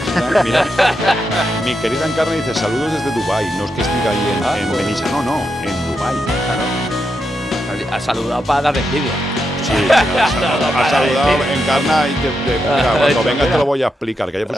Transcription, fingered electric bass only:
0.05 B1
0.36 B1
0.68 B1
1.00 A1
1.30 A1
1.61 A1
1.92 A1
2.23 A1
2.54 A1
2.86 A1
3.17 A1
3.48 F#1
3.80 E1
4.09 E1
4.41 E1
4.72 E1
5.03 E1
5.34 E1
5.66 E1
5.97 C#2
6.28 B1
6.58 B1
6.89 B1
7.20 B1
7.51 B1
7.82 B1
8.13 B1
8.43 G#1
8.75 F#1
9.06 F#1
9.37 F#1
9.68 F#1
9.99 F#1
10.30 A#1
10.60 F#1
10.91 E2
11.23 F#1
11.54 F#1
11.84 F#1
12.16 F#1
12.48 F#1
12.78 C#2
13.09 C#2
13.40 B1

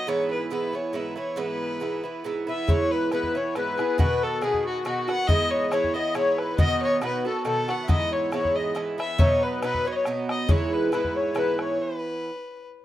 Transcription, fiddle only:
0.08 C#5
0.31 B4
0.52 B4
0.75 C#5
0.96 B4
1.17 C#5
1.39 B4
2.49 E5
2.70 C#5
2.91 B4
3.14 B4
3.36 C#5
3.56 B4
3.78 G#4
3.99 B4
4.23 A4
4.42 G#4
4.65 F#4
4.85 F#4
5.09 F#5
5.28 D#5
5.51 C#5
5.70 C#5
5.93 D#5
6.15 C#5
6.38 B4
6.58 D#5
6.82 C#5
7.04 B4
7.27 A4
7.46 A4
7.70 F#5
7.90 D#5
8.12 C#5
8.33 C#5
8.55 D#5
8.99 E5
9.19 C#5
9.43 B4
9.64 B4
9.87 C#5
9.92 D#5
9.96 C#5
10.30 D#5
10.51 C#5
10.73 B4
10.94 B4
11.16 C#5
11.38 B4
11.59 C#5
11.82 B4

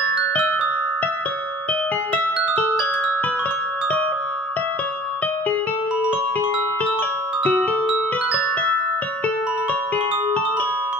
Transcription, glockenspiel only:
Already playing: A6
0.17 F#6
0.39 E6
0.61 D#6
2.13 E6
2.37 F#6
2.48 D#6
2.56 E6
2.79 G#6
2.94 G#6
3.04 E6
3.39 C#6
3.51 C#6
3.81 D#6
3.93 C#6
5.91 B5
6.04 B5
6.13 C#6
6.44 C#6
6.54 E6
6.86 E6
6.99 C#6
7.33 D#6
7.43 E6
7.89 E6
8.21 F#6
8.32 A6
9.47 B5
9.58 B5
9.68 C#6
10.01 C#6
10.12 D#6
10.45 D#6
10.57 B5
10.93 C#6

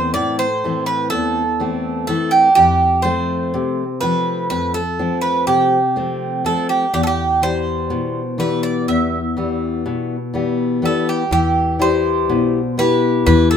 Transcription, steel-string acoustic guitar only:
Already playing: E2 E3 A3 C4
0.15 A2
0.64 E3 A3 C4
1.12 E2
1.60 E3 A3 C4
2.09 E3 A3 C4
2.57 F2
3.04 F3 A3 C4
3.54 C3
4.02 F3 A3 C4
4.51 F2
4.99 F3 A3 C4
5.47 C3
5.96 F3 A3 C4
6.45 F3 A3 C4
6.93 E2
7.42 E3 G3
7.90 B2
8.38 E3 G3 B3
8.88 E2
9.37 E3 G3 B3
9.86 B2
10.34 E3 G3 B3
10.82 E3 G3 B3
11.31 E3
11.79 G3 E4 G4
12.29 B2
12.78 B3 E4 G4
13.27 E3

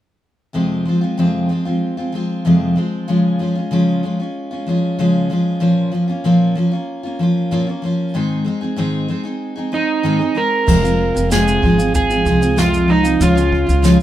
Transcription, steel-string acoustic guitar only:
0.53 F2 C3 F3 G#3 C4 F4
0.85 F3 G#3 C4 F4
1.01 F3 G#3 C4 F4
1.18 F2 C3 F3 G#3 C4 F4
1.49 F3 G#3 C4 F4
1.65 F3 G#3 C4 F4
1.97 F3 G#3 C4 F4
2.12 F3 G#3 C4 F4
2.45 F2 C3 F3 G#3 C4 F4
2.76 F3 G#3 C4 F4
3.08 C#3 F3 G#3 C#4 F4
3.39 F3 G#3 C#4 F4
3.55 G#3 C#4 F4
3.71 C#3 F3 G#3 C#4 F4
4.03 F3 G#3 C#4 F4
4.20 G#3 C#4 F4
4.51 G#3 C#4 F4
4.66 F3 G#3 C#4 F4
4.99 C#3 F3 G#3 C#4 F4
5.30 F3 G#3 C#4 F4
5.60 A#2 F3 A#3 C#4 F4
5.92 F3 A#3 C#4 F4
6.08 A#3 C#4 F4
6.24 A#2 F3 A#3 C#4 F4
6.55 F3 A#3 C#4 F4
6.72 A#3 C#4 F4
7.03 A#3 C#4 F4
7.19 F3 A#3 C#4 F4
7.51 A#2 F3 A#3 C#4 F4
7.67 A#3 C#4 F4
7.82 F3 A#3 C#4 F4
8.14 G#2 D#3 G#3 C4 D#4 G#4
8.45 G#3 C4 D#4 G#4
8.61 G#3 C4 D#4 G#4
8.76 G#2 D#3 G#3 C4 D#4 G#4
9.08 G#3 C4 D#4 G#4
9.23 G#3 C4 D#4 G#4
9.56 G#3 C4 D#4 G#4
9.72 G#3 C4 D#4 G#4
10.03 G#2 D#3 G#3 C4 D#4 G#4
10.19 G#3 C4 D#4 G#4
10.35 G#3 C4 D#4 G#4
10.66 F2 C3 F3 G#3 C4 F4
10.83 F3 G#3 C4 F4
11.15 F3 G#3 C4 F4
11.30 F2 C3 F3 G#3 C4 F4
11.62 F3 G#3 C4 F4
11.78 F3 G#3 C4 F4
12.10 F3 G#3 C4 F4
12.25 F3 G#3 C4 F4
12.41 F3 G#3 C4 F4
12.56 F2 C3 F3 G#3 C4 F4
12.88 F3 G#3 C4 F4
13.03 F3 G#3 C4 F4
13.20 C#3 F3 G#3 C#4 F4
13.35 G#3 C#4 F4
13.66 G#3 C#4 F4
13.82 C#3 F3 G#3 C#4 F4

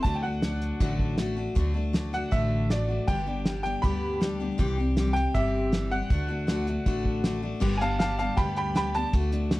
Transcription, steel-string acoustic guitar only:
0.04 D3 F#3 A3 D4 F#4
0.24 A3 D4 F#4
0.43 F#3 A3 D4 F#4
0.80 D3 F#3 A3 D4 F#4
1.18 F#3 A3 D4 F#4
1.36 A3 D4 F#4
1.55 D3 F#3 A3 D4 F#4
1.74 A3 D4 F#4
1.93 F#3 A3 D4 F#4
2.13 A3 D4 F#4
2.31 D3 F#3 A3 D4 F#4
2.71 F#3 A3 D4 F#4
2.89 A3 D4 F#4
3.08 G2 D3 G3 B3 D4 G4
3.27 G3 B3 D4 G4
3.46 G3 B3 D4 G4
3.64 G3 B3 D4 G4
3.83 G2 D3 G3 B3 D4 G4
4.21 G3 B3 D4 G4
4.40 G3 B3 D4 G4
4.58 C3 E3 G3 C4 G4
4.78 G3 C4 G4
4.97 E3 G3 C4 G4
5.16 G3 C4 G4
5.35 C3 E3 G3 C4 G4
5.72 E3 G3 C4 G4
5.91 G3 C4 G4
6.11 D3 A3 D4 F#4
6.28 A3 D4 F#4
6.47 D3 A3 D4 F#4
6.68 A3 D4 F#4
6.86 D3 A3 D4 F#4
7.24 D3 A3 D4 F#4
7.42 A3 D4 F#4
7.60 G2 D3 G3 B3 D4 G4
7.79 G3 B3 D4 G4
7.99 G3 B3 D4 G4
8.18 G3 B3 D4 G4
8.37 G2 D3 G3 B3 D4 G4
8.75 G3 B3 D4 G4
8.95 G3 B3 D4 G4
9.13 D3 A3 D4 F#4
9.32 A3 D4 F#4
9.51 D3 A3 D4 F#4

